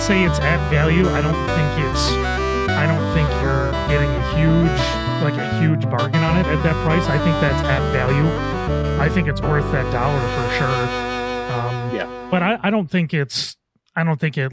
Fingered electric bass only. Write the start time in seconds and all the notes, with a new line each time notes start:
Already playing: G1
0.26 D2
0.71 D2
1.47 G1
1.92 C2
2.67 G2
3.12 C#2
3.87 C2
4.31 B1
5.07 B2
5.52 A2
6.27 D2
6.72 G1
7.47 D2
7.92 G1
8.67 D2
9.12 G1
9.42 G1